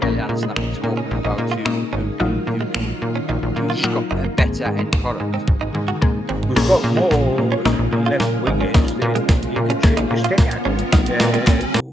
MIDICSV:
0, 0, Header, 1, 8, 480
1, 0, Start_track
1, 0, Tempo, 545455
1, 16, Time_signature, 4, 2, 24, 8
1, 10387, End_track
2, 0, Start_track
2, 0, Title_t, "Clean electric guitar"
2, 0, Program_c, 0, 27
2, 18, Note_on_c, 0, 58, 79
2, 95, Note_off_c, 0, 58, 0
2, 377, Note_on_c, 0, 56, 77
2, 454, Note_off_c, 0, 56, 0
2, 496, Note_on_c, 0, 58, 79
2, 574, Note_off_c, 0, 58, 0
2, 856, Note_on_c, 0, 61, 71
2, 934, Note_off_c, 0, 61, 0
2, 1096, Note_on_c, 0, 63, 77
2, 1174, Note_off_c, 0, 63, 0
2, 1333, Note_on_c, 0, 65, 75
2, 1412, Note_off_c, 0, 65, 0
2, 1695, Note_on_c, 0, 61, 72
2, 1773, Note_off_c, 0, 61, 0
2, 1934, Note_on_c, 0, 63, 79
2, 2012, Note_off_c, 0, 63, 0
2, 2293, Note_on_c, 0, 56, 75
2, 2372, Note_off_c, 0, 56, 0
2, 2413, Note_on_c, 0, 58, 82
2, 2492, Note_off_c, 0, 58, 0
2, 2776, Note_on_c, 0, 61, 74
2, 2854, Note_off_c, 0, 61, 0
2, 2893, Note_on_c, 0, 63, 83
2, 2972, Note_off_c, 0, 63, 0
2, 3255, Note_on_c, 0, 65, 69
2, 3333, Note_off_c, 0, 65, 0
2, 3614, Note_on_c, 0, 63, 80
2, 3693, Note_off_c, 0, 63, 0
2, 3735, Note_on_c, 0, 58, 71
2, 3813, Note_off_c, 0, 58, 0
2, 3856, Note_on_c, 0, 56, 80
2, 3934, Note_off_c, 0, 56, 0
2, 4216, Note_on_c, 0, 56, 78
2, 4294, Note_off_c, 0, 56, 0
2, 4337, Note_on_c, 0, 58, 80
2, 4414, Note_off_c, 0, 58, 0
2, 4697, Note_on_c, 0, 60, 67
2, 4774, Note_off_c, 0, 60, 0
2, 4937, Note_on_c, 0, 63, 79
2, 5014, Note_off_c, 0, 63, 0
2, 5176, Note_on_c, 0, 66, 74
2, 5253, Note_off_c, 0, 66, 0
2, 5534, Note_on_c, 0, 60, 72
2, 5613, Note_off_c, 0, 60, 0
2, 5775, Note_on_c, 0, 58, 74
2, 5853, Note_off_c, 0, 58, 0
2, 6134, Note_on_c, 0, 56, 72
2, 6213, Note_off_c, 0, 56, 0
2, 6256, Note_on_c, 0, 58, 80
2, 6334, Note_off_c, 0, 58, 0
2, 6616, Note_on_c, 0, 61, 73
2, 6694, Note_off_c, 0, 61, 0
2, 6735, Note_on_c, 0, 63, 82
2, 6813, Note_off_c, 0, 63, 0
2, 7096, Note_on_c, 0, 65, 68
2, 7173, Note_off_c, 0, 65, 0
2, 7454, Note_on_c, 0, 63, 78
2, 7532, Note_off_c, 0, 63, 0
2, 7575, Note_on_c, 0, 61, 68
2, 7653, Note_off_c, 0, 61, 0
2, 7695, Note_on_c, 0, 58, 77
2, 7773, Note_off_c, 0, 58, 0
2, 8055, Note_on_c, 0, 56, 77
2, 8133, Note_off_c, 0, 56, 0
2, 8174, Note_on_c, 0, 58, 82
2, 8252, Note_off_c, 0, 58, 0
2, 8535, Note_on_c, 0, 61, 72
2, 8613, Note_off_c, 0, 61, 0
2, 8774, Note_on_c, 0, 63, 81
2, 8853, Note_off_c, 0, 63, 0
2, 9015, Note_on_c, 0, 65, 74
2, 9093, Note_off_c, 0, 65, 0
2, 9374, Note_on_c, 0, 61, 73
2, 9453, Note_off_c, 0, 61, 0
2, 9614, Note_on_c, 0, 63, 80
2, 9692, Note_off_c, 0, 63, 0
2, 9976, Note_on_c, 0, 56, 79
2, 10054, Note_off_c, 0, 56, 0
2, 10097, Note_on_c, 0, 58, 84
2, 10174, Note_off_c, 0, 58, 0
2, 10387, End_track
3, 0, Start_track
3, 0, Title_t, "Synth pluck"
3, 0, Program_c, 1, 84
3, 15, Note_on_c, 1, 58, 84
3, 18, Note_on_c, 1, 61, 79
3, 20, Note_on_c, 1, 70, 99
3, 758, Note_off_c, 1, 58, 0
3, 759, Note_off_c, 1, 61, 0
3, 760, Note_off_c, 1, 70, 0
3, 1454, Note_on_c, 1, 58, 87
3, 1456, Note_on_c, 1, 61, 77
3, 1458, Note_on_c, 1, 63, 101
3, 1826, Note_off_c, 1, 58, 0
3, 1827, Note_off_c, 1, 61, 0
3, 1828, Note_off_c, 1, 63, 0
3, 1933, Note_on_c, 1, 54, 85
3, 1936, Note_on_c, 1, 63, 76
3, 1937, Note_on_c, 1, 65, 93
3, 2677, Note_off_c, 1, 54, 0
3, 2678, Note_off_c, 1, 63, 0
3, 2679, Note_off_c, 1, 65, 0
3, 3374, Note_on_c, 1, 54, 88
3, 3377, Note_on_c, 1, 63, 81
3, 3380, Note_on_c, 1, 65, 98
3, 3746, Note_off_c, 1, 54, 0
3, 3748, Note_off_c, 1, 63, 0
3, 3749, Note_off_c, 1, 65, 0
3, 3855, Note_on_c, 1, 58, 86
3, 3856, Note_on_c, 1, 60, 82
3, 3858, Note_on_c, 1, 68, 96
3, 4597, Note_off_c, 1, 58, 0
3, 4598, Note_off_c, 1, 60, 0
3, 4599, Note_off_c, 1, 68, 0
3, 5294, Note_on_c, 1, 58, 89
3, 5296, Note_on_c, 1, 60, 79
3, 5298, Note_on_c, 1, 68, 96
3, 5666, Note_off_c, 1, 58, 0
3, 5667, Note_off_c, 1, 60, 0
3, 5668, Note_off_c, 1, 68, 0
3, 5775, Note_on_c, 1, 58, 86
3, 5777, Note_on_c, 1, 61, 78
3, 5779, Note_on_c, 1, 68, 93
3, 6517, Note_off_c, 1, 58, 0
3, 6518, Note_off_c, 1, 61, 0
3, 6520, Note_off_c, 1, 68, 0
3, 6735, Note_on_c, 1, 58, 84
3, 6737, Note_on_c, 1, 61, 78
3, 6739, Note_on_c, 1, 63, 89
3, 7478, Note_off_c, 1, 58, 0
3, 7478, Note_off_c, 1, 61, 0
3, 7480, Note_off_c, 1, 63, 0
3, 7693, Note_on_c, 1, 58, 89
3, 7695, Note_on_c, 1, 61, 76
3, 7696, Note_on_c, 1, 63, 96
3, 8437, Note_off_c, 1, 58, 0
3, 8437, Note_off_c, 1, 61, 0
3, 8438, Note_off_c, 1, 63, 0
3, 8652, Note_on_c, 1, 58, 89
3, 8653, Note_on_c, 1, 61, 77
3, 8656, Note_on_c, 1, 68, 98
3, 9396, Note_off_c, 1, 58, 0
3, 9397, Note_off_c, 1, 61, 0
3, 9398, Note_off_c, 1, 68, 0
3, 9612, Note_on_c, 1, 54, 90
3, 9614, Note_on_c, 1, 63, 80
3, 9615, Note_on_c, 1, 65, 97
3, 10356, Note_off_c, 1, 54, 0
3, 10357, Note_off_c, 1, 63, 0
3, 10358, Note_off_c, 1, 65, 0
3, 10387, End_track
4, 0, Start_track
4, 0, Title_t, "String machine"
4, 0, Program_c, 2, 50
4, 0, Note_on_c, 2, 49, 84
4, 0, Note_on_c, 2, 56, 76
4, 0, Note_on_c, 2, 58, 71
4, 16, Note_on_c, 2, 63, 89
4, 1902, Note_off_c, 2, 56, 0
4, 1903, Note_off_c, 2, 49, 0
4, 1903, Note_off_c, 2, 58, 0
4, 1917, Note_off_c, 2, 63, 0
4, 1937, Note_on_c, 2, 54, 73
4, 1938, Note_on_c, 2, 51, 85
4, 1938, Note_on_c, 2, 58, 76
4, 1938, Note_on_c, 2, 65, 91
4, 3837, Note_off_c, 2, 54, 0
4, 3838, Note_off_c, 2, 51, 0
4, 3838, Note_off_c, 2, 65, 0
4, 3856, Note_on_c, 2, 51, 70
4, 3856, Note_on_c, 2, 56, 75
4, 3856, Note_on_c, 2, 63, 91
4, 3857, Note_on_c, 2, 48, 81
4, 5742, Note_off_c, 2, 58, 0
4, 5757, Note_off_c, 2, 48, 0
4, 5757, Note_off_c, 2, 51, 0
4, 5757, Note_off_c, 2, 56, 0
4, 5757, Note_off_c, 2, 63, 0
4, 5775, Note_on_c, 2, 49, 78
4, 5775, Note_on_c, 2, 53, 72
4, 5775, Note_on_c, 2, 56, 73
4, 5775, Note_on_c, 2, 65, 87
4, 5776, Note_on_c, 2, 58, 71
4, 9580, Note_off_c, 2, 49, 0
4, 9580, Note_off_c, 2, 56, 0
4, 9581, Note_off_c, 2, 53, 0
4, 9581, Note_off_c, 2, 58, 0
4, 9615, Note_on_c, 2, 51, 85
4, 9615, Note_on_c, 2, 54, 79
4, 9615, Note_on_c, 2, 58, 76
4, 10387, Note_off_c, 2, 51, 0
4, 10387, Note_off_c, 2, 54, 0
4, 10387, Note_off_c, 2, 58, 0
4, 10387, Note_off_c, 2, 65, 0
4, 10387, End_track
5, 0, Start_track
5, 0, Title_t, "Analog synth bass"
5, 0, Program_c, 3, 38
5, 16, Note_on_c, 3, 34, 110
5, 172, Note_off_c, 3, 34, 0
5, 255, Note_on_c, 3, 46, 108
5, 411, Note_off_c, 3, 46, 0
5, 496, Note_on_c, 3, 34, 101
5, 652, Note_off_c, 3, 34, 0
5, 736, Note_on_c, 3, 46, 95
5, 892, Note_off_c, 3, 46, 0
5, 976, Note_on_c, 3, 34, 98
5, 1054, Note_off_c, 3, 34, 0
5, 1095, Note_on_c, 3, 34, 95
5, 1173, Note_off_c, 3, 34, 0
5, 1216, Note_on_c, 3, 46, 94
5, 1372, Note_off_c, 3, 46, 0
5, 1458, Note_on_c, 3, 46, 109
5, 1613, Note_off_c, 3, 46, 0
5, 1696, Note_on_c, 3, 32, 88
5, 1852, Note_off_c, 3, 32, 0
5, 1936, Note_on_c, 3, 34, 102
5, 2092, Note_off_c, 3, 34, 0
5, 2176, Note_on_c, 3, 46, 103
5, 2332, Note_off_c, 3, 46, 0
5, 2417, Note_on_c, 3, 34, 101
5, 2573, Note_off_c, 3, 34, 0
5, 2656, Note_on_c, 3, 46, 100
5, 2812, Note_off_c, 3, 46, 0
5, 2897, Note_on_c, 3, 34, 105
5, 2974, Note_off_c, 3, 34, 0
5, 3016, Note_on_c, 3, 34, 91
5, 3094, Note_off_c, 3, 34, 0
5, 3137, Note_on_c, 3, 46, 97
5, 3293, Note_off_c, 3, 46, 0
5, 3378, Note_on_c, 3, 46, 94
5, 3533, Note_off_c, 3, 46, 0
5, 3618, Note_on_c, 3, 30, 89
5, 3773, Note_off_c, 3, 30, 0
5, 3857, Note_on_c, 3, 32, 108
5, 4012, Note_off_c, 3, 32, 0
5, 4096, Note_on_c, 3, 44, 98
5, 4252, Note_off_c, 3, 44, 0
5, 4335, Note_on_c, 3, 32, 115
5, 4492, Note_off_c, 3, 32, 0
5, 4576, Note_on_c, 3, 44, 95
5, 4732, Note_off_c, 3, 44, 0
5, 4819, Note_on_c, 3, 32, 113
5, 4896, Note_off_c, 3, 32, 0
5, 4938, Note_on_c, 3, 32, 94
5, 5015, Note_off_c, 3, 32, 0
5, 5058, Note_on_c, 3, 44, 93
5, 5214, Note_off_c, 3, 44, 0
5, 5299, Note_on_c, 3, 44, 106
5, 5454, Note_off_c, 3, 44, 0
5, 5536, Note_on_c, 3, 32, 92
5, 5692, Note_off_c, 3, 32, 0
5, 5776, Note_on_c, 3, 34, 102
5, 5932, Note_off_c, 3, 34, 0
5, 6017, Note_on_c, 3, 46, 103
5, 6172, Note_off_c, 3, 46, 0
5, 6256, Note_on_c, 3, 34, 105
5, 6412, Note_off_c, 3, 34, 0
5, 6495, Note_on_c, 3, 46, 86
5, 6652, Note_off_c, 3, 46, 0
5, 6734, Note_on_c, 3, 34, 107
5, 6813, Note_off_c, 3, 34, 0
5, 6853, Note_on_c, 3, 34, 96
5, 6932, Note_off_c, 3, 34, 0
5, 6974, Note_on_c, 3, 46, 101
5, 7131, Note_off_c, 3, 46, 0
5, 7214, Note_on_c, 3, 46, 102
5, 7371, Note_off_c, 3, 46, 0
5, 7454, Note_on_c, 3, 32, 91
5, 7611, Note_off_c, 3, 32, 0
5, 7694, Note_on_c, 3, 34, 114
5, 7851, Note_off_c, 3, 34, 0
5, 7934, Note_on_c, 3, 46, 107
5, 8091, Note_off_c, 3, 46, 0
5, 8173, Note_on_c, 3, 34, 100
5, 8330, Note_off_c, 3, 34, 0
5, 8414, Note_on_c, 3, 46, 94
5, 8571, Note_off_c, 3, 46, 0
5, 8655, Note_on_c, 3, 34, 98
5, 8734, Note_off_c, 3, 34, 0
5, 8773, Note_on_c, 3, 34, 101
5, 8852, Note_off_c, 3, 34, 0
5, 8893, Note_on_c, 3, 46, 92
5, 9050, Note_off_c, 3, 46, 0
5, 9136, Note_on_c, 3, 46, 110
5, 9292, Note_off_c, 3, 46, 0
5, 9374, Note_on_c, 3, 32, 85
5, 9531, Note_off_c, 3, 32, 0
5, 9615, Note_on_c, 3, 34, 101
5, 9771, Note_off_c, 3, 34, 0
5, 9855, Note_on_c, 3, 46, 108
5, 10011, Note_off_c, 3, 46, 0
5, 10093, Note_on_c, 3, 34, 104
5, 10250, Note_off_c, 3, 34, 0
5, 10334, Note_on_c, 3, 46, 101
5, 10387, Note_off_c, 3, 46, 0
5, 10387, End_track
6, 0, Start_track
6, 0, Title_t, "Riser"
6, 0, Program_c, 4, 103
6, 5777, Note_on_c, 4, 60, 76
6, 10387, Note_off_c, 4, 60, 0
6, 10387, End_track
7, 0, Start_track
7, 0, Title_t, "Muted clean electric guitar strokes"
7, 257, Note_on_c, 9, 29, 44
7, 345, Note_off_c, 9, 29, 0
7, 735, Note_on_c, 9, 29, 44
7, 823, Note_off_c, 9, 29, 0
7, 1216, Note_on_c, 9, 29, 42
7, 1304, Note_off_c, 9, 29, 0
7, 2174, Note_on_c, 9, 29, 44
7, 2262, Note_off_c, 9, 29, 0
7, 2656, Note_on_c, 9, 29, 43
7, 2744, Note_off_c, 9, 29, 0
7, 3134, Note_on_c, 9, 29, 44
7, 3222, Note_off_c, 9, 29, 0
7, 3373, Note_on_c, 9, 29, 43
7, 3461, Note_off_c, 9, 29, 0
7, 4095, Note_on_c, 9, 29, 44
7, 4183, Note_off_c, 9, 29, 0
7, 4575, Note_on_c, 9, 29, 44
7, 4663, Note_off_c, 9, 29, 0
7, 5056, Note_on_c, 9, 29, 43
7, 5144, Note_off_c, 9, 29, 0
7, 6016, Note_on_c, 9, 29, 44
7, 6104, Note_off_c, 9, 29, 0
7, 6496, Note_on_c, 9, 29, 43
7, 6584, Note_off_c, 9, 29, 0
7, 6975, Note_on_c, 9, 29, 44
7, 7063, Note_off_c, 9, 29, 0
7, 7215, Note_on_c, 9, 29, 43
7, 7303, Note_off_c, 9, 29, 0
7, 7936, Note_on_c, 9, 29, 44
7, 8024, Note_off_c, 9, 29, 0
7, 8416, Note_on_c, 9, 29, 45
7, 8504, Note_off_c, 9, 29, 0
7, 8895, Note_on_c, 9, 29, 42
7, 8983, Note_off_c, 9, 29, 0
7, 9856, Note_on_c, 9, 29, 45
7, 9944, Note_off_c, 9, 29, 0
7, 10337, Note_on_c, 9, 29, 48
7, 10387, Note_off_c, 9, 29, 0
7, 10387, End_track
8, 0, Start_track
8, 0, Title_t, "Drums"
8, 496, Note_on_c, 9, 26, 101
8, 584, Note_off_c, 9, 26, 0
8, 1459, Note_on_c, 9, 26, 100
8, 1547, Note_off_c, 9, 26, 0
8, 2415, Note_on_c, 9, 26, 108
8, 2503, Note_off_c, 9, 26, 0
8, 3378, Note_on_c, 9, 26, 96
8, 3466, Note_off_c, 9, 26, 0
8, 3856, Note_on_c, 9, 36, 110
8, 3944, Note_off_c, 9, 36, 0
8, 4335, Note_on_c, 9, 36, 108
8, 4337, Note_on_c, 9, 26, 104
8, 4423, Note_off_c, 9, 36, 0
8, 4425, Note_off_c, 9, 26, 0
8, 4818, Note_on_c, 9, 48, 53
8, 4819, Note_on_c, 9, 36, 112
8, 4906, Note_off_c, 9, 48, 0
8, 4907, Note_off_c, 9, 36, 0
8, 5058, Note_on_c, 9, 47, 63
8, 5146, Note_off_c, 9, 47, 0
8, 5178, Note_on_c, 9, 47, 61
8, 5266, Note_off_c, 9, 47, 0
8, 5298, Note_on_c, 9, 45, 75
8, 5299, Note_on_c, 9, 36, 110
8, 5386, Note_off_c, 9, 45, 0
8, 5387, Note_off_c, 9, 36, 0
8, 5537, Note_on_c, 9, 43, 90
8, 5625, Note_off_c, 9, 43, 0
8, 5658, Note_on_c, 9, 43, 82
8, 5746, Note_off_c, 9, 43, 0
8, 5777, Note_on_c, 9, 38, 50
8, 5777, Note_on_c, 9, 49, 89
8, 5865, Note_off_c, 9, 38, 0
8, 5865, Note_off_c, 9, 49, 0
8, 6257, Note_on_c, 9, 38, 51
8, 6345, Note_off_c, 9, 38, 0
8, 6736, Note_on_c, 9, 38, 60
8, 6824, Note_off_c, 9, 38, 0
8, 7216, Note_on_c, 9, 38, 61
8, 7304, Note_off_c, 9, 38, 0
8, 7694, Note_on_c, 9, 38, 64
8, 7695, Note_on_c, 9, 36, 114
8, 7695, Note_on_c, 9, 42, 67
8, 7782, Note_off_c, 9, 38, 0
8, 7783, Note_off_c, 9, 36, 0
8, 7783, Note_off_c, 9, 42, 0
8, 7816, Note_on_c, 9, 42, 54
8, 7904, Note_off_c, 9, 42, 0
8, 8058, Note_on_c, 9, 42, 51
8, 8146, Note_off_c, 9, 42, 0
8, 8173, Note_on_c, 9, 36, 105
8, 8174, Note_on_c, 9, 38, 70
8, 8175, Note_on_c, 9, 42, 71
8, 8261, Note_off_c, 9, 36, 0
8, 8262, Note_off_c, 9, 38, 0
8, 8263, Note_off_c, 9, 42, 0
8, 8296, Note_on_c, 9, 42, 51
8, 8384, Note_off_c, 9, 42, 0
8, 8537, Note_on_c, 9, 42, 47
8, 8625, Note_off_c, 9, 42, 0
8, 8653, Note_on_c, 9, 42, 80
8, 8654, Note_on_c, 9, 38, 73
8, 8656, Note_on_c, 9, 36, 119
8, 8741, Note_off_c, 9, 42, 0
8, 8742, Note_off_c, 9, 38, 0
8, 8744, Note_off_c, 9, 36, 0
8, 8776, Note_on_c, 9, 42, 52
8, 8864, Note_off_c, 9, 42, 0
8, 9014, Note_on_c, 9, 42, 56
8, 9102, Note_off_c, 9, 42, 0
8, 9133, Note_on_c, 9, 38, 80
8, 9133, Note_on_c, 9, 42, 74
8, 9136, Note_on_c, 9, 36, 114
8, 9221, Note_off_c, 9, 38, 0
8, 9221, Note_off_c, 9, 42, 0
8, 9224, Note_off_c, 9, 36, 0
8, 9252, Note_on_c, 9, 42, 56
8, 9340, Note_off_c, 9, 42, 0
8, 9493, Note_on_c, 9, 42, 54
8, 9581, Note_off_c, 9, 42, 0
8, 9614, Note_on_c, 9, 38, 81
8, 9614, Note_on_c, 9, 42, 70
8, 9615, Note_on_c, 9, 36, 107
8, 9702, Note_off_c, 9, 38, 0
8, 9702, Note_off_c, 9, 42, 0
8, 9703, Note_off_c, 9, 36, 0
8, 9736, Note_on_c, 9, 42, 55
8, 9824, Note_off_c, 9, 42, 0
8, 9855, Note_on_c, 9, 38, 87
8, 9943, Note_off_c, 9, 38, 0
8, 9977, Note_on_c, 9, 42, 54
8, 10065, Note_off_c, 9, 42, 0
8, 10093, Note_on_c, 9, 36, 106
8, 10094, Note_on_c, 9, 38, 85
8, 10094, Note_on_c, 9, 39, 81
8, 10095, Note_on_c, 9, 42, 71
8, 10181, Note_off_c, 9, 36, 0
8, 10182, Note_off_c, 9, 38, 0
8, 10182, Note_off_c, 9, 39, 0
8, 10183, Note_off_c, 9, 42, 0
8, 10215, Note_on_c, 9, 42, 52
8, 10303, Note_off_c, 9, 42, 0
8, 10335, Note_on_c, 9, 38, 88
8, 10387, Note_off_c, 9, 38, 0
8, 10387, End_track
0, 0, End_of_file